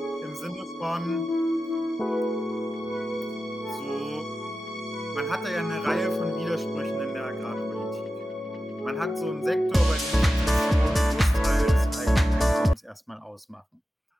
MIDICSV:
0, 0, Header, 1, 8, 480
1, 0, Start_track
1, 0, Tempo, 483871
1, 67, Time_signature, 4, 2, 24, 8
1, 12631, End_track
2, 0, Start_track
2, 0, Title_t, "String machine"
2, 0, Program_c, 0, 50
2, 0, Note_on_c, 0, 85, 84
2, 1975, Note_off_c, 0, 85, 0
2, 1987, Note_on_c, 0, 85, 85
2, 9679, Note_off_c, 0, 85, 0
2, 12631, End_track
3, 0, Start_track
3, 0, Title_t, "Analog synth pad"
3, 0, Program_c, 1, 89
3, 0, Note_on_c, 1, 62, 78
3, 0, Note_on_c, 1, 69, 71
3, 0, Note_on_c, 1, 71, 70
3, 0, Note_on_c, 1, 73, 73
3, 0, Note_on_c, 1, 76, 84
3, 1949, Note_off_c, 1, 62, 0
3, 1949, Note_off_c, 1, 69, 0
3, 1949, Note_off_c, 1, 71, 0
3, 1949, Note_off_c, 1, 73, 0
3, 1987, Note_on_c, 1, 57, 81
3, 1988, Note_on_c, 1, 66, 75
3, 1988, Note_on_c, 1, 68, 73
3, 1988, Note_on_c, 1, 71, 73
3, 5789, Note_off_c, 1, 71, 0
3, 5828, Note_on_c, 1, 73, 71
3, 9628, Note_off_c, 1, 57, 0
3, 9628, Note_off_c, 1, 66, 0
3, 9628, Note_off_c, 1, 68, 0
3, 9629, Note_off_c, 1, 76, 0
3, 9630, Note_off_c, 1, 73, 0
3, 9668, Note_on_c, 1, 57, 80
3, 9668, Note_on_c, 1, 62, 75
3, 9668, Note_on_c, 1, 85, 89
3, 9669, Note_on_c, 1, 76, 74
3, 12631, Note_off_c, 1, 57, 0
3, 12631, Note_off_c, 1, 62, 0
3, 12631, Note_off_c, 1, 76, 0
3, 12631, Note_off_c, 1, 85, 0
3, 12631, End_track
4, 0, Start_track
4, 0, Title_t, "Soft synth lead"
4, 0, Program_c, 2, 80
4, 0, Note_on_c, 2, 68, 91
4, 138, Note_off_c, 2, 68, 0
4, 1027, Note_on_c, 2, 64, 89
4, 1219, Note_off_c, 2, 64, 0
4, 1266, Note_on_c, 2, 64, 94
4, 1541, Note_off_c, 2, 64, 0
4, 1651, Note_on_c, 2, 64, 97
4, 1914, Note_off_c, 2, 64, 0
4, 1986, Note_on_c, 2, 71, 102
4, 2369, Note_off_c, 2, 71, 0
4, 2852, Note_on_c, 2, 71, 93
4, 3115, Note_off_c, 2, 71, 0
4, 3572, Note_on_c, 2, 69, 89
4, 3738, Note_off_c, 2, 69, 0
4, 3813, Note_on_c, 2, 68, 93
4, 3979, Note_off_c, 2, 68, 0
4, 4866, Note_on_c, 2, 71, 90
4, 5059, Note_off_c, 2, 71, 0
4, 5107, Note_on_c, 2, 69, 96
4, 5381, Note_off_c, 2, 69, 0
4, 5493, Note_on_c, 2, 68, 99
4, 5755, Note_off_c, 2, 68, 0
4, 5827, Note_on_c, 2, 73, 103
4, 6210, Note_off_c, 2, 73, 0
4, 6694, Note_on_c, 2, 73, 94
4, 6956, Note_off_c, 2, 73, 0
4, 7412, Note_on_c, 2, 71, 88
4, 7578, Note_off_c, 2, 71, 0
4, 7653, Note_on_c, 2, 69, 91
4, 7818, Note_off_c, 2, 69, 0
4, 8708, Note_on_c, 2, 68, 88
4, 8900, Note_off_c, 2, 68, 0
4, 8948, Note_on_c, 2, 66, 93
4, 9222, Note_off_c, 2, 66, 0
4, 9333, Note_on_c, 2, 66, 98
4, 9595, Note_off_c, 2, 66, 0
4, 9667, Note_on_c, 2, 73, 104
4, 10050, Note_off_c, 2, 73, 0
4, 10534, Note_on_c, 2, 73, 96
4, 10795, Note_off_c, 2, 73, 0
4, 11255, Note_on_c, 2, 71, 93
4, 11419, Note_off_c, 2, 71, 0
4, 11495, Note_on_c, 2, 69, 96
4, 11659, Note_off_c, 2, 69, 0
4, 12549, Note_on_c, 2, 73, 91
4, 12631, Note_off_c, 2, 73, 0
4, 12631, End_track
5, 0, Start_track
5, 0, Title_t, "Tine electric piano"
5, 0, Program_c, 3, 4
5, 0, Note_on_c, 3, 59, 69
5, 0, Note_on_c, 3, 62, 68
5, 0, Note_on_c, 3, 64, 67
5, 0, Note_on_c, 3, 69, 66
5, 0, Note_on_c, 3, 73, 80
5, 1960, Note_off_c, 3, 59, 0
5, 1962, Note_off_c, 3, 62, 0
5, 1965, Note_off_c, 3, 64, 0
5, 1967, Note_off_c, 3, 69, 0
5, 1970, Note_off_c, 3, 73, 0
5, 1977, Note_on_c, 3, 57, 69
5, 1982, Note_on_c, 3, 64, 67
5, 1987, Note_on_c, 3, 66, 68
5, 1991, Note_on_c, 3, 68, 65
5, 1996, Note_on_c, 3, 71, 79
5, 5800, Note_off_c, 3, 57, 0
5, 5802, Note_off_c, 3, 64, 0
5, 5805, Note_off_c, 3, 66, 0
5, 5807, Note_off_c, 3, 68, 0
5, 5809, Note_off_c, 3, 71, 0
5, 5818, Note_on_c, 3, 57, 72
5, 5823, Note_on_c, 3, 64, 67
5, 5827, Note_on_c, 3, 66, 67
5, 5832, Note_on_c, 3, 68, 66
5, 5836, Note_on_c, 3, 71, 81
5, 9640, Note_off_c, 3, 57, 0
5, 9643, Note_off_c, 3, 64, 0
5, 9645, Note_off_c, 3, 66, 0
5, 9647, Note_off_c, 3, 68, 0
5, 9649, Note_off_c, 3, 71, 0
5, 9663, Note_on_c, 3, 57, 91
5, 9666, Note_on_c, 3, 62, 85
5, 9669, Note_on_c, 3, 64, 84
5, 9672, Note_on_c, 3, 73, 100
5, 9806, Note_off_c, 3, 57, 0
5, 9808, Note_off_c, 3, 62, 0
5, 9809, Note_off_c, 3, 64, 0
5, 9811, Note_off_c, 3, 73, 0
5, 10049, Note_on_c, 3, 57, 82
5, 10052, Note_on_c, 3, 62, 74
5, 10055, Note_on_c, 3, 64, 72
5, 10058, Note_on_c, 3, 73, 86
5, 10363, Note_off_c, 3, 57, 0
5, 10364, Note_off_c, 3, 62, 0
5, 10366, Note_off_c, 3, 64, 0
5, 10368, Note_off_c, 3, 73, 0
5, 10383, Note_on_c, 3, 57, 93
5, 10386, Note_on_c, 3, 62, 87
5, 10389, Note_on_c, 3, 64, 85
5, 10392, Note_on_c, 3, 74, 99
5, 10843, Note_off_c, 3, 57, 0
5, 10844, Note_off_c, 3, 62, 0
5, 10846, Note_off_c, 3, 64, 0
5, 10848, Note_off_c, 3, 74, 0
5, 10863, Note_on_c, 3, 57, 98
5, 10866, Note_on_c, 3, 62, 89
5, 10869, Note_on_c, 3, 64, 89
5, 10872, Note_on_c, 3, 74, 108
5, 11006, Note_off_c, 3, 57, 0
5, 11008, Note_off_c, 3, 62, 0
5, 11010, Note_off_c, 3, 64, 0
5, 11011, Note_off_c, 3, 74, 0
5, 11249, Note_on_c, 3, 57, 86
5, 11252, Note_on_c, 3, 62, 80
5, 11255, Note_on_c, 3, 64, 78
5, 11259, Note_on_c, 3, 73, 97
5, 11563, Note_off_c, 3, 57, 0
5, 11565, Note_off_c, 3, 62, 0
5, 11566, Note_off_c, 3, 64, 0
5, 11568, Note_off_c, 3, 73, 0
5, 11583, Note_on_c, 3, 57, 96
5, 11586, Note_on_c, 3, 62, 88
5, 11589, Note_on_c, 3, 64, 83
5, 11593, Note_on_c, 3, 73, 103
5, 11727, Note_off_c, 3, 57, 0
5, 11728, Note_off_c, 3, 62, 0
5, 11730, Note_off_c, 3, 64, 0
5, 11731, Note_off_c, 3, 73, 0
5, 11968, Note_on_c, 3, 57, 81
5, 11971, Note_on_c, 3, 62, 75
5, 11975, Note_on_c, 3, 64, 73
5, 11978, Note_on_c, 3, 73, 87
5, 12283, Note_off_c, 3, 57, 0
5, 12284, Note_off_c, 3, 62, 0
5, 12286, Note_off_c, 3, 64, 0
5, 12287, Note_off_c, 3, 73, 0
5, 12303, Note_on_c, 3, 57, 93
5, 12306, Note_on_c, 3, 62, 89
5, 12310, Note_on_c, 3, 64, 86
5, 12313, Note_on_c, 3, 74, 102
5, 12631, Note_off_c, 3, 57, 0
5, 12631, Note_off_c, 3, 62, 0
5, 12631, Note_off_c, 3, 64, 0
5, 12631, Note_off_c, 3, 74, 0
5, 12631, End_track
6, 0, Start_track
6, 0, Title_t, "Sub bass"
6, 0, Program_c, 4, 38
6, 9668, Note_on_c, 4, 35, 102
6, 9772, Note_off_c, 4, 35, 0
6, 10053, Note_on_c, 4, 35, 95
6, 10344, Note_off_c, 4, 35, 0
6, 10388, Note_on_c, 4, 35, 100
6, 10492, Note_off_c, 4, 35, 0
6, 10774, Note_on_c, 4, 35, 100
6, 10841, Note_off_c, 4, 35, 0
6, 11108, Note_on_c, 4, 33, 96
6, 11294, Note_off_c, 4, 33, 0
6, 11347, Note_on_c, 4, 30, 103
6, 11534, Note_off_c, 4, 30, 0
6, 11588, Note_on_c, 4, 35, 104
6, 11692, Note_off_c, 4, 35, 0
6, 11974, Note_on_c, 4, 35, 94
6, 12265, Note_off_c, 4, 35, 0
6, 12309, Note_on_c, 4, 35, 104
6, 12412, Note_off_c, 4, 35, 0
6, 12631, End_track
7, 0, Start_track
7, 0, Title_t, "Downlifter"
7, 0, Program_c, 5, 103
7, 9668, Note_on_c, 5, 60, 81
7, 12631, Note_off_c, 5, 60, 0
7, 12631, End_track
8, 0, Start_track
8, 0, Title_t, "Drums"
8, 71, Note_on_c, 9, 82, 42
8, 171, Note_off_c, 9, 82, 0
8, 217, Note_on_c, 9, 82, 21
8, 311, Note_off_c, 9, 82, 0
8, 311, Note_on_c, 9, 82, 70
8, 410, Note_off_c, 9, 82, 0
8, 457, Note_on_c, 9, 82, 31
8, 550, Note_off_c, 9, 82, 0
8, 550, Note_on_c, 9, 82, 41
8, 649, Note_off_c, 9, 82, 0
8, 696, Note_on_c, 9, 82, 20
8, 790, Note_off_c, 9, 82, 0
8, 790, Note_on_c, 9, 82, 73
8, 889, Note_off_c, 9, 82, 0
8, 936, Note_on_c, 9, 82, 31
8, 1030, Note_off_c, 9, 82, 0
8, 1030, Note_on_c, 9, 82, 41
8, 1129, Note_off_c, 9, 82, 0
8, 1270, Note_on_c, 9, 82, 70
8, 1370, Note_off_c, 9, 82, 0
8, 1416, Note_on_c, 9, 82, 32
8, 1510, Note_off_c, 9, 82, 0
8, 1510, Note_on_c, 9, 82, 42
8, 1610, Note_off_c, 9, 82, 0
8, 1656, Note_on_c, 9, 82, 20
8, 1750, Note_off_c, 9, 82, 0
8, 1750, Note_on_c, 9, 82, 73
8, 1849, Note_off_c, 9, 82, 0
8, 1896, Note_on_c, 9, 82, 32
8, 1990, Note_off_c, 9, 82, 0
8, 1990, Note_on_c, 9, 82, 42
8, 2089, Note_off_c, 9, 82, 0
8, 2230, Note_on_c, 9, 82, 70
8, 2329, Note_off_c, 9, 82, 0
8, 2376, Note_on_c, 9, 82, 30
8, 2470, Note_off_c, 9, 82, 0
8, 2470, Note_on_c, 9, 82, 41
8, 2570, Note_off_c, 9, 82, 0
8, 2616, Note_on_c, 9, 82, 20
8, 2710, Note_off_c, 9, 82, 0
8, 2710, Note_on_c, 9, 82, 74
8, 2809, Note_off_c, 9, 82, 0
8, 2856, Note_on_c, 9, 82, 32
8, 2950, Note_off_c, 9, 82, 0
8, 2950, Note_on_c, 9, 82, 41
8, 3049, Note_off_c, 9, 82, 0
8, 3190, Note_on_c, 9, 82, 71
8, 3289, Note_off_c, 9, 82, 0
8, 3336, Note_on_c, 9, 82, 32
8, 3430, Note_off_c, 9, 82, 0
8, 3430, Note_on_c, 9, 82, 42
8, 3529, Note_off_c, 9, 82, 0
8, 3576, Note_on_c, 9, 82, 19
8, 3670, Note_off_c, 9, 82, 0
8, 3670, Note_on_c, 9, 82, 73
8, 3770, Note_off_c, 9, 82, 0
8, 3816, Note_on_c, 9, 82, 31
8, 3911, Note_off_c, 9, 82, 0
8, 3911, Note_on_c, 9, 82, 44
8, 4010, Note_off_c, 9, 82, 0
8, 4057, Note_on_c, 9, 82, 22
8, 4151, Note_off_c, 9, 82, 0
8, 4151, Note_on_c, 9, 82, 73
8, 4250, Note_off_c, 9, 82, 0
8, 4297, Note_on_c, 9, 82, 32
8, 4391, Note_off_c, 9, 82, 0
8, 4391, Note_on_c, 9, 82, 42
8, 4490, Note_off_c, 9, 82, 0
8, 4538, Note_on_c, 9, 82, 22
8, 4631, Note_off_c, 9, 82, 0
8, 4631, Note_on_c, 9, 82, 74
8, 4730, Note_off_c, 9, 82, 0
8, 4777, Note_on_c, 9, 82, 33
8, 4871, Note_off_c, 9, 82, 0
8, 4871, Note_on_c, 9, 82, 42
8, 4971, Note_off_c, 9, 82, 0
8, 5111, Note_on_c, 9, 82, 75
8, 5210, Note_off_c, 9, 82, 0
8, 5257, Note_on_c, 9, 82, 33
8, 5352, Note_off_c, 9, 82, 0
8, 5352, Note_on_c, 9, 82, 44
8, 5451, Note_off_c, 9, 82, 0
8, 5497, Note_on_c, 9, 82, 21
8, 5592, Note_off_c, 9, 82, 0
8, 5592, Note_on_c, 9, 82, 75
8, 5691, Note_off_c, 9, 82, 0
8, 5737, Note_on_c, 9, 82, 33
8, 5832, Note_off_c, 9, 82, 0
8, 5832, Note_on_c, 9, 82, 46
8, 5931, Note_off_c, 9, 82, 0
8, 5977, Note_on_c, 9, 82, 22
8, 6071, Note_off_c, 9, 82, 0
8, 6071, Note_on_c, 9, 82, 78
8, 6170, Note_off_c, 9, 82, 0
8, 6217, Note_on_c, 9, 82, 32
8, 6311, Note_off_c, 9, 82, 0
8, 6311, Note_on_c, 9, 82, 44
8, 6410, Note_off_c, 9, 82, 0
8, 6457, Note_on_c, 9, 82, 22
8, 6551, Note_off_c, 9, 82, 0
8, 6551, Note_on_c, 9, 82, 82
8, 6651, Note_off_c, 9, 82, 0
8, 6697, Note_on_c, 9, 82, 33
8, 6791, Note_off_c, 9, 82, 0
8, 6791, Note_on_c, 9, 82, 44
8, 6890, Note_off_c, 9, 82, 0
8, 6937, Note_on_c, 9, 82, 22
8, 7031, Note_off_c, 9, 82, 0
8, 7031, Note_on_c, 9, 82, 82
8, 7130, Note_off_c, 9, 82, 0
8, 7177, Note_on_c, 9, 82, 35
8, 7271, Note_off_c, 9, 82, 0
8, 7271, Note_on_c, 9, 82, 44
8, 7371, Note_off_c, 9, 82, 0
8, 7417, Note_on_c, 9, 82, 22
8, 7511, Note_off_c, 9, 82, 0
8, 7511, Note_on_c, 9, 82, 78
8, 7610, Note_off_c, 9, 82, 0
8, 7657, Note_on_c, 9, 82, 35
8, 7751, Note_off_c, 9, 82, 0
8, 7751, Note_on_c, 9, 82, 45
8, 7850, Note_off_c, 9, 82, 0
8, 7896, Note_on_c, 9, 82, 22
8, 7990, Note_off_c, 9, 82, 0
8, 7990, Note_on_c, 9, 82, 77
8, 8089, Note_off_c, 9, 82, 0
8, 8136, Note_on_c, 9, 82, 34
8, 8230, Note_off_c, 9, 82, 0
8, 8230, Note_on_c, 9, 82, 44
8, 8330, Note_off_c, 9, 82, 0
8, 8377, Note_on_c, 9, 82, 22
8, 8471, Note_off_c, 9, 82, 0
8, 8471, Note_on_c, 9, 82, 82
8, 8570, Note_off_c, 9, 82, 0
8, 8616, Note_on_c, 9, 82, 36
8, 8710, Note_off_c, 9, 82, 0
8, 8710, Note_on_c, 9, 82, 44
8, 8810, Note_off_c, 9, 82, 0
8, 8856, Note_on_c, 9, 82, 23
8, 8950, Note_off_c, 9, 82, 0
8, 8950, Note_on_c, 9, 82, 81
8, 9049, Note_off_c, 9, 82, 0
8, 9096, Note_on_c, 9, 82, 36
8, 9190, Note_off_c, 9, 82, 0
8, 9190, Note_on_c, 9, 82, 47
8, 9290, Note_off_c, 9, 82, 0
8, 9336, Note_on_c, 9, 82, 22
8, 9430, Note_off_c, 9, 82, 0
8, 9430, Note_on_c, 9, 82, 82
8, 9529, Note_off_c, 9, 82, 0
8, 9576, Note_on_c, 9, 82, 34
8, 9667, Note_on_c, 9, 49, 108
8, 9668, Note_on_c, 9, 36, 120
8, 9670, Note_off_c, 9, 82, 0
8, 9670, Note_on_c, 9, 82, 48
8, 9766, Note_off_c, 9, 49, 0
8, 9767, Note_off_c, 9, 36, 0
8, 9769, Note_off_c, 9, 82, 0
8, 9816, Note_on_c, 9, 82, 24
8, 9907, Note_on_c, 9, 46, 108
8, 9910, Note_off_c, 9, 82, 0
8, 9910, Note_on_c, 9, 82, 85
8, 10006, Note_off_c, 9, 46, 0
8, 10009, Note_off_c, 9, 82, 0
8, 10056, Note_on_c, 9, 82, 34
8, 10148, Note_on_c, 9, 36, 125
8, 10148, Note_on_c, 9, 39, 126
8, 10151, Note_off_c, 9, 82, 0
8, 10151, Note_on_c, 9, 82, 46
8, 10247, Note_off_c, 9, 36, 0
8, 10248, Note_off_c, 9, 39, 0
8, 10250, Note_off_c, 9, 82, 0
8, 10296, Note_on_c, 9, 82, 23
8, 10387, Note_on_c, 9, 46, 113
8, 10390, Note_off_c, 9, 82, 0
8, 10390, Note_on_c, 9, 82, 85
8, 10486, Note_off_c, 9, 46, 0
8, 10490, Note_off_c, 9, 82, 0
8, 10536, Note_on_c, 9, 82, 37
8, 10628, Note_on_c, 9, 36, 123
8, 10631, Note_off_c, 9, 82, 0
8, 10631, Note_on_c, 9, 82, 45
8, 10727, Note_off_c, 9, 36, 0
8, 10730, Note_off_c, 9, 82, 0
8, 10776, Note_on_c, 9, 82, 24
8, 10867, Note_on_c, 9, 46, 108
8, 10868, Note_on_c, 9, 36, 61
8, 10870, Note_off_c, 9, 82, 0
8, 10870, Note_on_c, 9, 82, 85
8, 10966, Note_off_c, 9, 46, 0
8, 10967, Note_off_c, 9, 36, 0
8, 10970, Note_off_c, 9, 82, 0
8, 11016, Note_on_c, 9, 82, 36
8, 11108, Note_on_c, 9, 36, 122
8, 11108, Note_on_c, 9, 39, 127
8, 11111, Note_off_c, 9, 82, 0
8, 11111, Note_on_c, 9, 82, 48
8, 11207, Note_off_c, 9, 36, 0
8, 11207, Note_off_c, 9, 39, 0
8, 11210, Note_off_c, 9, 82, 0
8, 11256, Note_on_c, 9, 82, 23
8, 11348, Note_on_c, 9, 46, 110
8, 11351, Note_off_c, 9, 82, 0
8, 11351, Note_on_c, 9, 82, 87
8, 11447, Note_off_c, 9, 46, 0
8, 11450, Note_off_c, 9, 82, 0
8, 11497, Note_on_c, 9, 82, 38
8, 11588, Note_on_c, 9, 36, 122
8, 11591, Note_off_c, 9, 82, 0
8, 11591, Note_on_c, 9, 82, 48
8, 11687, Note_off_c, 9, 36, 0
8, 11690, Note_off_c, 9, 82, 0
8, 11737, Note_on_c, 9, 82, 23
8, 11827, Note_on_c, 9, 46, 108
8, 11830, Note_off_c, 9, 82, 0
8, 11830, Note_on_c, 9, 82, 81
8, 11927, Note_off_c, 9, 46, 0
8, 11930, Note_off_c, 9, 82, 0
8, 11977, Note_on_c, 9, 82, 34
8, 12068, Note_on_c, 9, 36, 125
8, 12068, Note_on_c, 9, 39, 126
8, 12071, Note_off_c, 9, 82, 0
8, 12071, Note_on_c, 9, 82, 45
8, 12167, Note_off_c, 9, 36, 0
8, 12167, Note_off_c, 9, 39, 0
8, 12170, Note_off_c, 9, 82, 0
8, 12216, Note_on_c, 9, 82, 23
8, 12307, Note_on_c, 9, 46, 112
8, 12310, Note_off_c, 9, 82, 0
8, 12310, Note_on_c, 9, 82, 80
8, 12406, Note_off_c, 9, 46, 0
8, 12409, Note_off_c, 9, 82, 0
8, 12456, Note_on_c, 9, 82, 36
8, 12548, Note_on_c, 9, 36, 127
8, 12550, Note_off_c, 9, 82, 0
8, 12550, Note_on_c, 9, 82, 44
8, 12631, Note_off_c, 9, 36, 0
8, 12631, Note_off_c, 9, 82, 0
8, 12631, End_track
0, 0, End_of_file